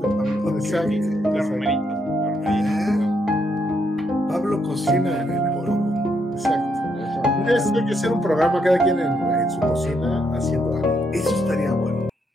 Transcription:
X:1
M:3/4
L:1/8
Q:1/4=75
K:Ab
V:1 name="Felt piano"
c3 e f2 | g2 a3 z | f4 g2 | a3 g f2 |
e3 d c2 |]
V:2 name="Felt piano" clef=bass
A,, E, A, E C E, | A,, A, E, E C E, | D, F, A, F D F, | D, A, F, F D F, |
E,, B,, E, B, G, B,, |]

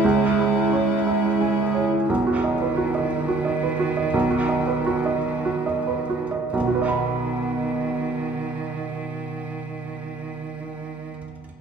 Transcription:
X:1
M:6/8
L:1/16
Q:3/8=50
K:B
V:1 name="Felt piano"
[C,,c]2 E2 c2 e2 g2 c2 | B,,, F d B F d2 F d B F d | B,,, F d B F d2 F d B F d | [B,,,B,,FBdb]12- |
[B,,,B,,FBdb]12 |]
V:2 name="Ambient pad"
[EGc]12 | z12 | z12 | z12 |
z12 |]
V:3 name="Harp"
[CEGc] G E c C3 c C G E E | z12 | z12 | z12 |
z12 |]
V:4 name="Violin"
E8- E2 z2 | z12 | z12 | z12 |
z12 |]
V:5 name="Cello" clef=bass
G,8- G,2 z2 | D,12- | D,8- D,2 z2 | D,12- |
D,12 |]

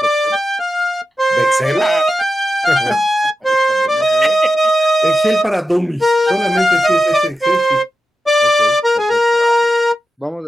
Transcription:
X:1
M:2/4
L:1/16
Q:"Swing" 1/4=106
K:Eb
V:1 name="Accordion"
d2 g2 f3 z | c3 d e2 f g- | g2 f g a3 z | c3 d e4 |
e6 z2 | z2 B2 g2 f2 | e2 d2 c3 z | z2 d4 B A |
B6 z2 |]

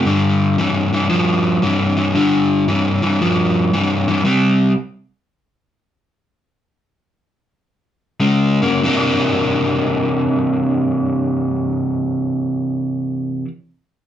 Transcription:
X:1
M:4/4
L:1/8
Q:"Swing" 1/4=107
K:Cmix
V:1 name="Overdriven electric guitar" clef=bass
[G,,D,]2 [G,,E,] [G,,E,] [G,,F,]2 [G,,E,] [G,,E,] | [G,,D,]2 [G,,E,] [G,,E,] [G,,F,]2 [G,,E,] [G,,E,] | [C,G,]2 z6 | z6 [_D,_A,] [D,B,] |
[C,E,B,D]8- | [C,E,B,D]8 |]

